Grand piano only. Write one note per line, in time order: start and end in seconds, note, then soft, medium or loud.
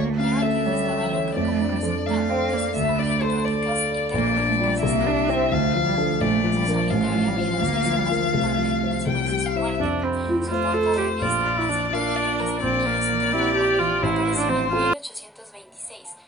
0.00 1.32 D2 soft
0.19 0.56 C#4 soft
0.43 0.80 A4 soft
0.66 1.03 C#5 soft
0.90 1.27 G5 soft
1.13 1.36 C#5 soft
1.36 2.72 F2 soft
1.60 1.97 D4 soft
1.83 2.20 A4 soft
2.06 2.43 D5 soft
2.30 2.66 F5 soft
2.53 2.76 D5 soft
2.76 4.10 D2 soft
2.99 3.35 D4 soft
3.21 3.58 A4 soft
3.45 3.81 D5 soft
3.68 4.05 F5 soft
3.91 4.14 D5 soft
4.13 4.80 A#1 soft
4.37 4.73 D4 soft
4.60 4.80 F4 soft
4.60 4.80 D5 soft
4.83 5.50 C2 soft
5.06 5.42 G3 soft
5.28 5.49 E4 soft
5.28 5.49 C5 soft
5.51 6.19 D2 soft
5.75 6.12 F3 soft
5.97 6.18 D4 soft
5.97 6.19 A4 soft
6.21 6.88 A#1 soft
6.44 6.81 F3 soft
6.68 6.88 D4 soft
6.68 6.89 A#4 soft
6.91 7.60 A1 soft
7.14 7.52 F3 soft
7.38 7.59 F4 soft
7.38 7.59 C5 soft
7.62 8.32 D2 soft
7.86 8.24 F3 soft
8.10 8.32 F4 soft
8.10 8.32 A#4 soft
8.34 9.05 C2 soft
8.58 8.97 F3 soft
8.83 9.05 F4 soft
8.83 9.05 C5 soft
9.07 9.78 C2 soft
9.31 9.70 G3 soft
9.55 9.77 E4 soft
9.55 9.78 C5 soft
9.80 10.49 F2 soft
10.51 11.18 A3 soft
10.51 11.18 F4 soft
10.51 11.18 C5 soft
11.21 11.90 A#1 soft
11.92 12.59 A#3 soft
11.92 12.59 F4 soft
11.92 12.59 A#4 soft
12.63 13.31 A#1 soft
13.33 13.98 C4 soft
13.33 13.99 E4 soft
13.33 13.99 G4 soft
14.03 14.70 A1 soft
14.72 14.94 C4 soft
14.72 14.94 F4 soft
14.72 14.94 A4 soft